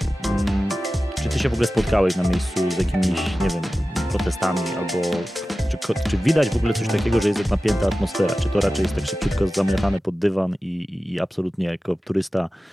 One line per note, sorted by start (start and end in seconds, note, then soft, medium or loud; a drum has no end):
0.00 0.12 D1 loud
0.00 1.83 C4 medium
0.00 1.85 D4 medium
0.00 3.46 G4 medium
0.00 1.85 E5 medium
0.00 kick loud
0.00 closed hi-hat medium
0.00 cabasa soft
0.24 0.35 A1 medium
0.24 0.41 E4 medium
0.24 0.41 F4 medium
0.24 0.41 G4 medium
0.24 0.41 C5 medium
0.24 closed hi-hat loud
0.24 cabasa medium
0.38 kick medium
0.38 cabasa soft
0.47 0.72 F5 medium
0.47 0.72 A5 loud
0.47 kick loud
0.47 snare loud
0.47 cabasa soft
0.71 1.15 E4 loud
0.71 1.15 F4 medium
0.71 1.15 G4 medium
0.71 1.15 D5 loud
0.71 closed hi-hat medium
0.71 cabasa medium
0.85 1.08 C5 medium
0.85 1.09 E5 medium
0.85 closed hi-hat medium
0.85 cabasa soft
0.94 kick loud
0.94 closed hi-hat medium
0.94 cabasa soft
1.17 1.61 D2 loud
1.17 1.35 D5 medium
1.17 1.35 F5 medium
1.17 closed hi-hat loud
1.17 cabasa medium
1.31 closed hi-hat medium
1.31 cabasa soft
1.40 1.58 C5 medium
1.40 1.58 E5 medium
1.40 kick loud
1.40 snare loud
1.40 cabasa soft
1.54 closed hi-hat medium
1.63 1.81 A4 medium
1.63 1.81 C5 medium
1.63 closed hi-hat loud
1.63 cabasa medium
1.77 1.85 D1 medium
1.77 snare medium
1.77 cabasa soft
1.87 1.98 E1 medium
1.87 3.48 A3 medium
1.87 3.48 D4 medium
1.87 3.48 F#4 medium
1.87 2.11 G4 medium
1.87 2.11 E5 loud
1.87 kick loud
1.87 closed hi-hat medium
1.87 cabasa soft
2.10 closed hi-hat loud
2.10 cabasa medium
2.24 2.48 G4 medium
2.24 2.48 E5 medium
2.24 kick medium
2.24 cabasa soft
2.33 kick loud
2.33 snare loud
2.33 cabasa soft
2.56 2.81 G4 medium
2.56 2.81 E5 medium
2.56 closed hi-hat loud
2.56 cabasa medium
2.71 closed hi-hat medium
2.71 cabasa soft
2.80 2.91 E1 medium
2.80 kick loud
2.80 closed hi-hat medium
2.80 cabasa soft
2.94 3.08 D5 medium
2.94 3.09 F#5 medium
3.03 3.42 E2 medium
3.03 closed hi-hat loud
3.03 cabasa medium
3.17 3.37 D4 medium
3.17 3.37 F#4 medium
3.17 3.37 G4 medium
3.17 3.37 A4 loud
3.17 3.32 E5 medium
3.17 3.32 G5 medium
3.17 closed hi-hat medium
3.17 cabasa soft
3.26 kick loud
3.26 snare loud
3.26 cabasa soft
3.40 3.48 E1 medium
3.40 3.48 D4 loud
3.40 3.48 F#4 medium
3.40 3.48 G4 medium
3.40 3.48 A4 loud
3.40 3.64 F5 medium
3.40 3.64 A5 medium
3.40 closed hi-hat medium
3.50 5.57 A#3 medium
3.50 5.57 C4 medium
3.50 5.57 F4 medium
3.50 5.57 A5 medium
3.50 closed hi-hat loud
3.50 cabasa medium
3.64 snare medium
3.64 cabasa soft
3.73 3.84 G1 loud
3.73 kick loud
3.73 closed hi-hat medium
3.73 cabasa soft
3.96 4.07 D2 medium
3.96 4.13 C4 medium
3.96 4.13 F4 medium
3.96 4.13 A4 medium
3.96 4.13 A#4 medium
3.96 snare medium
3.96 closed hi-hat loud
3.96 cabasa medium
4.10 kick medium
4.10 cabasa soft
4.19 4.44 F5 medium
4.19 4.44 A5 medium
4.19 kick loud
4.19 snare loud
4.19 cabasa soft
4.43 4.87 C4 loud
4.43 4.87 F4 medium
4.43 4.87 A4 medium
4.43 4.87 A#4 loud
4.43 closed hi-hat loud
4.43 cabasa medium
4.56 4.80 G4 medium
4.56 4.80 E5 loud
4.56 closed hi-hat medium
4.56 cabasa soft
4.66 closed hi-hat medium
4.66 cabasa soft
4.89 5.06 D5 medium
4.89 5.07 F5 medium
4.89 closed hi-hat loud
4.89 cabasa medium
5.03 closed hi-hat medium
5.03 cabasa soft
5.12 5.30 A#4 medium
5.12 5.30 D5 medium
5.12 snare loud
5.12 cabasa soft
5.27 closed hi-hat medium
5.35 5.53 A4 medium
5.35 5.53 C5 medium
5.35 closed hi-hat loud
5.35 cabasa medium
5.50 snare medium
5.50 closed hi-hat soft
5.50 cabasa soft
5.59 5.70 A1 loud
5.59 7.43 B3 medium
5.59 7.43 C4 medium
5.59 7.43 D4 medium
5.59 7.43 G4 medium
5.59 5.83 C5 medium
5.59 5.83 E5 loud
5.59 kick loud
5.59 closed hi-hat medium
5.59 cabasa soft
5.82 closed hi-hat loud
5.82 cabasa medium
5.96 6.20 C5 medium
5.96 6.20 E5 medium
5.96 kick medium
5.96 cabasa soft
6.05 kick loud
6.05 snare loud
6.05 cabasa soft
6.28 6.53 C5 medium
6.28 6.53 E5 medium
6.28 closed hi-hat loud
6.28 cabasa medium
6.43 closed hi-hat medium
6.43 cabasa soft
6.52 6.63 A1 medium
6.52 kick loud
6.52 closed hi-hat medium
6.52 cabasa soft
6.66 6.80 A4 medium
6.66 6.80 F5 medium
6.75 7.14 A2 medium
6.75 closed hi-hat loud
6.75 cabasa medium
6.89 7.09 C4 medium
6.89 7.09 D4 medium
6.89 7.09 G4 medium
6.89 7.09 B4 loud
6.89 7.04 E5 medium
6.89 7.04 G5 medium
6.89 closed hi-hat medium
6.89 cabasa soft
6.98 kick loud
6.98 snare loud
6.98 cabasa soft
7.12 7.20 A1 medium
7.12 7.20 C4 medium
7.12 7.20 D4 medium
7.12 7.20 G4 medium
7.12 7.20 B4 loud
7.12 7.36 C5 medium
7.12 7.36 A5 medium
7.12 closed hi-hat medium
7.22 closed hi-hat loud
7.22 cabasa medium
7.36 snare medium
7.36 cabasa soft
7.45 7.56 D1 loud
7.45 9.29 C4 medium
7.45 9.29 D4 medium
7.45 9.98 G4 medium
7.45 9.29 E5 medium
7.45 kick loud
7.45 closed hi-hat medium
7.45 cabasa soft
7.68 7.80 A1 medium
7.68 7.85 E4 medium
7.68 7.85 F4 medium
7.68 7.85 G4 medium
7.68 7.85 C5 medium
7.68 closed hi-hat loud
7.68 cabasa medium
7.82 kick medium
7.82 cabasa soft
7.91 8.15 F5 medium
7.91 8.15 A5 medium
7.91 kick loud
7.91 snare loud
7.91 cabasa soft
8.15 8.59 E4 loud
8.15 8.59 F4 medium
8.15 8.59 G4 medium
8.15 8.59 D5 loud
8.15 closed hi-hat loud
8.15 cabasa medium
8.29 8.53 C5 medium
8.29 8.52 E5 loud
8.29 closed hi-hat medium
8.29 cabasa soft
8.38 kick loud
8.38 closed hi-hat medium
8.38 cabasa soft
8.61 9.05 D2 loud
8.61 8.79 D5 medium
8.61 8.79 F5 medium
8.61 closed hi-hat loud
8.61 cabasa medium
8.75 closed hi-hat medium
8.75 cabasa soft
8.84 9.02 C5 medium
8.84 9.02 E5 medium
8.84 kick loud
8.84 snare loud
8.84 cabasa soft
8.99 closed hi-hat soft
9.08 9.25 A4 medium
9.08 9.25 C5 medium
9.08 closed hi-hat loud
9.08 cabasa medium
9.22 9.29 D1 medium
9.22 snare medium
9.22 cabasa soft
9.31 9.42 E1 loud
9.31 9.98 A3 medium
9.31 9.98 D4 medium
9.31 9.98 F#4 medium
9.31 9.55 B4 medium
9.31 9.55 D5 loud
9.31 kick loud
9.31 closed hi-hat medium
9.31 cabasa soft
9.54 closed hi-hat loud
9.54 cabasa medium
9.68 9.92 B4 medium
9.68 9.92 D5 medium
9.68 kick medium
9.68 cabasa soft
9.78 kick loud
9.78 snare loud
9.78 cabasa soft